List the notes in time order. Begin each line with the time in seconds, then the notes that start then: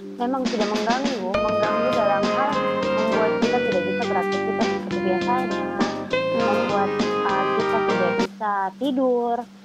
0.45 snare
0.60 snare
0.74 snare
0.89 snare
1.04 snare
1.34 D#5, mid tom
1.49 mid tom
1.62 G#1 C3 F3 G#3 C4 D#4 F4 C5, kick, closed hi-hat
1.93 G1 G#3 C4 D#4 C5, kick, closed hi-hat
2.07 G3 D#4 G4
2.21 D#3 G#3 C4 D#4 G#4 C5, snare, closed hi-hat
2.52 G#1 G#3 C4 D#4 C5, kick, closed hi-hat
2.81 G1 G3 A#3 D#4 A#4 C5, kick, closed hi-hat
2.97 snare
3.11 A#1 D#3 G3 A#3 D#4 G4 A#4 C5, closed hi-hat
3.41 G1 G3 A#3 D#4 A#4 B4, snare, closed hi-hat
3.71 G1 G3 D4 F4 B4, kick, closed hi-hat
4.02 G4, closed hi-hat
4.31 G1 G3 D4 F4 D5, closed hi-hat
4.61 G3 D4 F4 G4 B4, snare, closed hi-hat
4.90 F1 G3 D4 F4 B4, kick, closed hi-hat
5.20 G1 G3 C4 D#4 C5, kick, closed hi-hat
5.50 F1 G3 C4 D#4 C5, closed hi-hat
5.79 G1 G3 C4 D#4 D5, snare, closed hi-hat
6.09 A1 G3 C4 D#4 C5, closed hi-hat
6.38 G#1 C3 F3 G#3 C4 D#4 F4 C5, kick, closed hi-hat
6.69 G1 G#3 C4 D#4 G#4 C5, kick, closed hi-hat
6.84 G3 D#4 G4
6.99 D#3 G#3 C4 D#4 G#4 C5, snare, closed hi-hat
7.28 G#1 G#3 C4 D#4 G4 C5, kick, closed hi-hat
7.58 G1 G3 A#3 D#4 A#4, kick, closed hi-hat
7.87 A#1 D#3 G3 A#3 D#4 G4 A#4 C5, closed hi-hat
8.18 G1 G3 A#3 D#4 A#4, snare, closed hi-hat